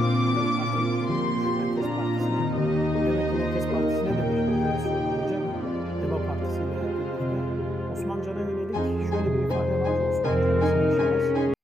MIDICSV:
0, 0, Header, 1, 9, 480
1, 0, Start_track
1, 0, Tempo, 732601
1, 1681, Time_signature, 4, 2, 24, 8
1, 1681, Tempo, 758534
1, 3121, Tempo, 783290
1, 5521, Tempo, 740741
1, 7325, End_track
2, 0, Start_track
2, 0, Title_t, "Violin section"
2, 0, Program_c, 0, 48
2, 0, Note_on_c, 0, 86, 89
2, 697, Note_off_c, 0, 86, 0
2, 715, Note_on_c, 0, 84, 69
2, 1182, Note_off_c, 0, 84, 0
2, 1191, Note_on_c, 0, 82, 67
2, 1671, Note_off_c, 0, 82, 0
2, 1671, Note_on_c, 0, 75, 75
2, 2617, Note_off_c, 0, 75, 0
2, 2637, Note_on_c, 0, 79, 66
2, 3592, Note_on_c, 0, 74, 52
2, 3595, Note_off_c, 0, 79, 0
2, 4071, Note_off_c, 0, 74, 0
2, 4085, Note_on_c, 0, 72, 43
2, 5039, Note_off_c, 0, 72, 0
2, 5520, Note_on_c, 0, 84, 42
2, 5572, Note_off_c, 0, 84, 0
2, 5759, Note_on_c, 0, 84, 36
2, 5811, Note_off_c, 0, 84, 0
2, 6003, Note_on_c, 0, 84, 42
2, 6054, Note_off_c, 0, 84, 0
2, 6236, Note_on_c, 0, 84, 32
2, 6287, Note_off_c, 0, 84, 0
2, 6485, Note_on_c, 0, 84, 37
2, 6537, Note_off_c, 0, 84, 0
2, 6730, Note_on_c, 0, 84, 42
2, 6782, Note_off_c, 0, 84, 0
2, 6973, Note_on_c, 0, 84, 39
2, 7025, Note_off_c, 0, 84, 0
2, 7216, Note_on_c, 0, 84, 42
2, 7268, Note_off_c, 0, 84, 0
2, 7325, End_track
3, 0, Start_track
3, 0, Title_t, "Violin section"
3, 0, Program_c, 1, 48
3, 5511, Note_on_c, 1, 80, 41
3, 5562, Note_off_c, 1, 80, 0
3, 5754, Note_on_c, 1, 80, 36
3, 5806, Note_off_c, 1, 80, 0
3, 6006, Note_on_c, 1, 80, 35
3, 6058, Note_off_c, 1, 80, 0
3, 6232, Note_on_c, 1, 80, 39
3, 6284, Note_off_c, 1, 80, 0
3, 6488, Note_on_c, 1, 80, 43
3, 6540, Note_off_c, 1, 80, 0
3, 6726, Note_on_c, 1, 80, 39
3, 6777, Note_off_c, 1, 80, 0
3, 6967, Note_on_c, 1, 80, 36
3, 7019, Note_off_c, 1, 80, 0
3, 7201, Note_on_c, 1, 80, 44
3, 7253, Note_off_c, 1, 80, 0
3, 7325, End_track
4, 0, Start_track
4, 0, Title_t, "Clarinet"
4, 0, Program_c, 2, 71
4, 5035, Note_on_c, 2, 67, 49
4, 5518, Note_on_c, 2, 68, 61
4, 5528, Note_off_c, 2, 67, 0
4, 6005, Note_on_c, 2, 72, 68
4, 6015, Note_off_c, 2, 68, 0
4, 6484, Note_on_c, 2, 70, 62
4, 6494, Note_off_c, 2, 72, 0
4, 7206, Note_on_c, 2, 68, 59
4, 7216, Note_off_c, 2, 70, 0
4, 7325, Note_off_c, 2, 68, 0
4, 7325, End_track
5, 0, Start_track
5, 0, Title_t, "Harp"
5, 0, Program_c, 3, 46
5, 0, Note_on_c, 3, 46, 47
5, 0, Note_on_c, 3, 60, 35
5, 0, Note_on_c, 3, 62, 38
5, 0, Note_on_c, 3, 65, 36
5, 1557, Note_on_c, 3, 51, 44
5, 1586, Note_on_c, 3, 58, 34
5, 1609, Note_off_c, 3, 65, 0
5, 1617, Note_on_c, 3, 65, 34
5, 1641, Note_off_c, 3, 46, 0
5, 1645, Note_on_c, 3, 67, 38
5, 1656, Note_off_c, 3, 60, 0
5, 1671, Note_off_c, 3, 62, 0
5, 3481, Note_on_c, 3, 53, 32
5, 3510, Note_on_c, 3, 56, 25
5, 3528, Note_off_c, 3, 65, 0
5, 3535, Note_on_c, 3, 65, 24
5, 3556, Note_off_c, 3, 67, 0
5, 3558, Note_off_c, 3, 51, 0
5, 3563, Note_on_c, 3, 67, 29
5, 3572, Note_off_c, 3, 58, 0
5, 5504, Note_off_c, 3, 53, 0
5, 5511, Note_on_c, 3, 53, 42
5, 5523, Note_off_c, 3, 67, 0
5, 5757, Note_on_c, 3, 63, 35
5, 5921, Note_off_c, 3, 56, 0
5, 5949, Note_off_c, 3, 65, 0
5, 5995, Note_on_c, 3, 68, 41
5, 6228, Note_off_c, 3, 63, 0
5, 6236, Note_on_c, 3, 63, 37
5, 6479, Note_on_c, 3, 56, 37
5, 6715, Note_off_c, 3, 63, 0
5, 6723, Note_on_c, 3, 63, 33
5, 6954, Note_off_c, 3, 68, 0
5, 6962, Note_on_c, 3, 68, 32
5, 7185, Note_off_c, 3, 63, 0
5, 7193, Note_on_c, 3, 63, 38
5, 7325, Note_off_c, 3, 53, 0
5, 7325, Note_off_c, 3, 56, 0
5, 7325, Note_off_c, 3, 63, 0
5, 7325, Note_off_c, 3, 68, 0
5, 7325, End_track
6, 0, Start_track
6, 0, Title_t, "Viola section"
6, 0, Program_c, 4, 48
6, 0, Note_on_c, 4, 60, 58
6, 0, Note_on_c, 4, 65, 47
6, 225, Note_off_c, 4, 65, 0
6, 232, Note_on_c, 4, 62, 51
6, 233, Note_on_c, 4, 65, 44
6, 235, Note_off_c, 4, 60, 0
6, 474, Note_off_c, 4, 62, 0
6, 481, Note_on_c, 4, 58, 51
6, 704, Note_off_c, 4, 65, 0
6, 706, Note_off_c, 4, 58, 0
6, 712, Note_on_c, 4, 67, 42
6, 714, Note_on_c, 4, 58, 47
6, 947, Note_off_c, 4, 58, 0
6, 951, Note_on_c, 4, 60, 43
6, 1189, Note_on_c, 4, 65, 42
6, 1190, Note_off_c, 4, 67, 0
6, 1191, Note_off_c, 4, 60, 0
6, 1192, Note_on_c, 4, 62, 47
6, 1433, Note_on_c, 4, 63, 52
6, 1435, Note_off_c, 4, 62, 0
6, 1677, Note_on_c, 4, 67, 53
6, 1679, Note_off_c, 4, 65, 0
6, 1913, Note_off_c, 4, 67, 0
6, 1920, Note_on_c, 4, 67, 46
6, 2156, Note_off_c, 4, 67, 0
6, 2161, Note_on_c, 4, 72, 47
6, 2396, Note_off_c, 4, 72, 0
6, 2401, Note_on_c, 4, 70, 46
6, 2634, Note_off_c, 4, 63, 0
6, 2636, Note_off_c, 4, 70, 0
6, 2642, Note_on_c, 4, 63, 37
6, 2644, Note_on_c, 4, 70, 41
6, 2878, Note_off_c, 4, 70, 0
6, 2879, Note_on_c, 4, 68, 40
6, 3119, Note_off_c, 4, 68, 0
6, 3121, Note_on_c, 4, 67, 35
6, 3578, Note_off_c, 4, 63, 0
6, 3597, Note_off_c, 4, 67, 0
6, 3599, Note_on_c, 4, 65, 41
6, 3600, Note_on_c, 4, 56, 37
6, 5369, Note_off_c, 4, 65, 0
6, 5394, Note_off_c, 4, 56, 0
6, 5526, Note_on_c, 4, 63, 43
6, 5578, Note_off_c, 4, 63, 0
6, 5762, Note_on_c, 4, 63, 39
6, 5814, Note_off_c, 4, 63, 0
6, 5999, Note_on_c, 4, 63, 36
6, 6051, Note_off_c, 4, 63, 0
6, 6245, Note_on_c, 4, 63, 39
6, 6297, Note_off_c, 4, 63, 0
6, 6478, Note_on_c, 4, 63, 39
6, 6530, Note_off_c, 4, 63, 0
6, 6723, Note_on_c, 4, 63, 36
6, 6774, Note_off_c, 4, 63, 0
6, 6958, Note_on_c, 4, 63, 41
6, 7009, Note_off_c, 4, 63, 0
6, 7197, Note_on_c, 4, 63, 44
6, 7249, Note_off_c, 4, 63, 0
6, 7325, End_track
7, 0, Start_track
7, 0, Title_t, "Felt piano"
7, 0, Program_c, 5, 0
7, 0, Control_c, 5, 64, 127
7, 0, Note_on_c, 5, 46, 46
7, 1, Note_on_c, 5, 60, 41
7, 4, Note_on_c, 5, 65, 42
7, 213, Note_off_c, 5, 60, 0
7, 215, Note_off_c, 5, 65, 0
7, 238, Note_on_c, 5, 62, 34
7, 240, Note_on_c, 5, 65, 36
7, 453, Note_off_c, 5, 62, 0
7, 454, Note_off_c, 5, 65, 0
7, 475, Note_on_c, 5, 60, 36
7, 476, Note_on_c, 5, 65, 40
7, 687, Note_off_c, 5, 46, 0
7, 691, Note_off_c, 5, 60, 0
7, 691, Note_off_c, 5, 65, 0
7, 711, Note_on_c, 5, 53, 40
7, 948, Note_on_c, 5, 60, 36
7, 951, Note_on_c, 5, 65, 39
7, 1094, Note_off_c, 5, 53, 0
7, 1166, Note_off_c, 5, 60, 0
7, 1167, Note_off_c, 5, 65, 0
7, 1192, Note_on_c, 5, 62, 38
7, 1192, Note_on_c, 5, 65, 37
7, 1410, Note_off_c, 5, 62, 0
7, 1410, Note_off_c, 5, 65, 0
7, 1437, Note_on_c, 5, 60, 34
7, 1441, Note_on_c, 5, 65, 41
7, 1657, Note_off_c, 5, 60, 0
7, 1659, Note_off_c, 5, 65, 0
7, 1684, Note_on_c, 5, 39, 42
7, 1693, Control_c, 5, 64, 0
7, 1786, Control_c, 5, 64, 127
7, 1921, Note_on_c, 5, 58, 36
7, 1922, Note_on_c, 5, 67, 39
7, 2137, Note_off_c, 5, 58, 0
7, 2138, Note_off_c, 5, 67, 0
7, 2161, Note_on_c, 5, 65, 30
7, 2163, Note_on_c, 5, 67, 33
7, 2376, Note_off_c, 5, 65, 0
7, 2378, Note_off_c, 5, 67, 0
7, 2406, Note_on_c, 5, 58, 34
7, 2406, Note_on_c, 5, 67, 36
7, 2617, Note_off_c, 5, 39, 0
7, 2620, Note_off_c, 5, 58, 0
7, 2620, Note_off_c, 5, 67, 0
7, 2648, Note_on_c, 5, 46, 33
7, 2889, Note_on_c, 5, 58, 32
7, 2892, Note_on_c, 5, 67, 35
7, 3028, Note_off_c, 5, 46, 0
7, 3101, Note_off_c, 5, 58, 0
7, 3102, Note_off_c, 5, 67, 0
7, 3124, Note_on_c, 5, 65, 26
7, 3128, Note_on_c, 5, 67, 32
7, 3334, Note_off_c, 5, 65, 0
7, 3336, Note_off_c, 5, 67, 0
7, 3362, Note_on_c, 5, 58, 28
7, 3365, Note_on_c, 5, 67, 31
7, 3577, Note_off_c, 5, 58, 0
7, 3578, Note_off_c, 5, 67, 0
7, 3603, Note_on_c, 5, 41, 32
7, 3609, Control_c, 5, 64, 0
7, 3720, Control_c, 5, 64, 127
7, 3843, Note_on_c, 5, 56, 28
7, 3847, Note_on_c, 5, 67, 28
7, 4060, Note_off_c, 5, 56, 0
7, 4062, Note_off_c, 5, 67, 0
7, 4085, Note_on_c, 5, 65, 27
7, 4087, Note_on_c, 5, 67, 27
7, 4301, Note_off_c, 5, 65, 0
7, 4302, Note_off_c, 5, 67, 0
7, 4329, Note_on_c, 5, 56, 27
7, 4330, Note_on_c, 5, 67, 28
7, 4542, Note_off_c, 5, 41, 0
7, 4542, Note_off_c, 5, 56, 0
7, 4543, Note_off_c, 5, 67, 0
7, 4563, Note_on_c, 5, 48, 31
7, 4802, Note_on_c, 5, 56, 26
7, 4803, Note_on_c, 5, 67, 26
7, 4942, Note_off_c, 5, 48, 0
7, 5015, Note_off_c, 5, 56, 0
7, 5016, Note_off_c, 5, 67, 0
7, 5041, Note_on_c, 5, 65, 26
7, 5042, Note_on_c, 5, 67, 27
7, 5258, Note_off_c, 5, 65, 0
7, 5259, Note_off_c, 5, 67, 0
7, 5285, Note_on_c, 5, 56, 25
7, 5285, Note_on_c, 5, 67, 27
7, 5500, Note_off_c, 5, 56, 0
7, 5500, Note_off_c, 5, 67, 0
7, 5521, Note_on_c, 5, 41, 42
7, 5533, Control_c, 5, 64, 0
7, 5638, Control_c, 5, 64, 127
7, 5687, Note_on_c, 5, 56, 33
7, 5848, Note_on_c, 5, 48, 34
7, 5944, Note_off_c, 5, 56, 0
7, 6008, Note_on_c, 5, 56, 32
7, 6103, Note_off_c, 5, 48, 0
7, 6163, Note_on_c, 5, 68, 30
7, 6263, Note_off_c, 5, 56, 0
7, 6323, Note_on_c, 5, 56, 31
7, 6423, Note_off_c, 5, 68, 0
7, 6463, Note_off_c, 5, 41, 0
7, 6486, Note_on_c, 5, 48, 36
7, 6584, Note_off_c, 5, 56, 0
7, 6640, Note_on_c, 5, 56, 35
7, 6745, Note_off_c, 5, 48, 0
7, 6802, Note_on_c, 5, 48, 34
7, 6900, Note_off_c, 5, 56, 0
7, 6963, Note_on_c, 5, 56, 36
7, 7059, Note_off_c, 5, 48, 0
7, 7118, Note_on_c, 5, 68, 35
7, 7217, Note_off_c, 5, 56, 0
7, 7276, Note_on_c, 5, 56, 34
7, 7325, Note_off_c, 5, 56, 0
7, 7325, Note_off_c, 5, 68, 0
7, 7325, End_track
8, 0, Start_track
8, 0, Title_t, "Cello section"
8, 0, Program_c, 6, 48
8, 0, Note_on_c, 6, 46, 57
8, 1655, Note_off_c, 6, 46, 0
8, 1684, Note_on_c, 6, 39, 55
8, 3574, Note_off_c, 6, 39, 0
8, 3598, Note_on_c, 6, 41, 42
8, 5368, Note_off_c, 6, 41, 0
8, 6488, Note_on_c, 6, 60, 47
8, 6713, Note_off_c, 6, 60, 0
8, 6734, Note_on_c, 6, 63, 49
8, 6970, Note_off_c, 6, 63, 0
8, 6970, Note_on_c, 6, 61, 52
8, 7325, Note_off_c, 6, 61, 0
8, 7325, End_track
9, 0, Start_track
9, 0, Title_t, "Double bass section"
9, 0, Program_c, 7, 48
9, 5518, Note_on_c, 7, 41, 51
9, 5949, Note_off_c, 7, 41, 0
9, 6000, Note_on_c, 7, 41, 44
9, 6428, Note_off_c, 7, 41, 0
9, 6480, Note_on_c, 7, 41, 55
9, 6908, Note_off_c, 7, 41, 0
9, 6959, Note_on_c, 7, 41, 41
9, 7325, Note_off_c, 7, 41, 0
9, 7325, End_track
0, 0, End_of_file